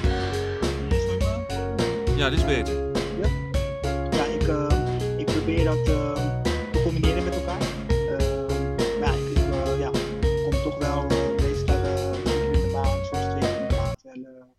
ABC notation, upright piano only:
X:1
M:4/4
L:1/8
Q:1/4=103
K:F#
V:1 name="Upright piano"
[CFAef]3 z2 [CF=A^Af]2 z | [C,CEG=e^e]3 z2 [CEGe]2 z | [B,,DFBf]3 z2 [DFBf]2 z | [C,CEGe]3 z2 [CEGe]2 z |
[C,CEG=e^e]3 z2 [CEGe]2 z | [CFAf]3 z2 [CFAf]2 z |]